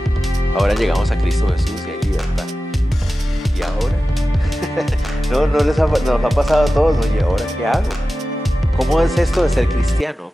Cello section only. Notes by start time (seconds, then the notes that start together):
Already playing: F3 C4 G4
2.92 D3 A3 D4
5.77 C4
8.63 F3 G4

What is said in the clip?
Ahora llegamos a Cristo Jesús y hay libertad. ¿Y ahora? ¿No, no les nos ha pasado a todos? Oye, ¿ahora qué hago? ¿Cómo es esto de ser cristiano?